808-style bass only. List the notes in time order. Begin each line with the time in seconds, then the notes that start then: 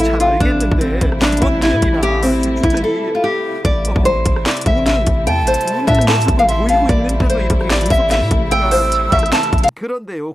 Already playing: A1
0.40 A1
0.72 A1
1.01 A1
1.42 A1
1.73 A2
1.82 A1
2.64 A1
3.65 A1
3.96 A1
4.26 A1
4.66 A1
5.07 A1
5.27 E2
5.43 A1
5.88 A2
6.28 A1
6.89 A1
7.20 A1
7.50 A1
7.90 A1
8.22 A2
8.31 A1
9.12 A1
9.53 A1